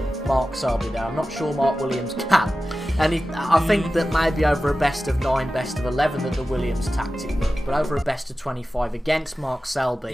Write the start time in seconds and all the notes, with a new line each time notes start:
Already playing: G#3 A#3 C#4
0.00 G#4 C5 C#5
0.14 shaker
0.24 A#1 A#3 F4 G#4 C5 C#5, kick, shaker
0.41 shaker
0.53 C5
0.68 F1, high bongo, claves, shaker
0.81 C#5, kick, cross-stick, shaker
0.97 claves, shaker
1.09 F4
1.23 high bongo, shaker
1.36 F5, shaker
1.52 shaker
1.62 A#3 G#4 C5 C#5
1.78 F5, shaker
1.91 F4, cross-stick, shaker
2.06 shaker
2.17 A#3 G#4 C5, high bongo
2.21 C#5
2.33 shaker
2.42 F1 F3 G#3 D#4 G5, kick
2.46 D#4 G#4 G5, shaker
2.61 shaker
2.74 G#4
2.88 C2, high bongo, claves, shaker
3.01 C5, kick, cross-stick, shaker
3.17 claves, shaker
3.29 D#4
3.44 high bongo, shaker
3.56 D#5, kick, shaker
3.72 shaker
3.84 C5
3.97 F3 G#3 D#4 G4, shaker
4.11 F1, kick, cross-stick, shaker
4.27 shaker
4.37 C2 F3 D#4 G4 G#4, high bongo
4.54 shaker
4.64 F1 F3 D#4 G4 G#4, kick, shaker
4.82 shaker
4.94 G#4
5.08 C2, high bongo, claves, shaker
5.21 C5, kick, cross-stick, shaker
5.36 claves, shaker
5.49 D#4
5.64 high bongo, shaker
5.76 D#5, kick, shaker
5.91 shaker
6.04 C5
6.17 F3 D#4 G4 G#4, shaker
6.32 F1, kick, cross-stick, shaker
6.47 shaker
6.57 F3 D#4 G4 G#4, high bongo
6.75 shaker
6.83 A#1 A#3 G#4, kick
6.87 G#3 A#3 C#4 F4 C6, shaker
7.02 shaker
7.14 C5
7.29 F1, high bongo, claves, shaker
7.41 C#5, kick, cross-stick, shaker
7.57 claves, shaker
7.69 F4
7.84 high bongo, shaker
7.97 F5, kick, shaker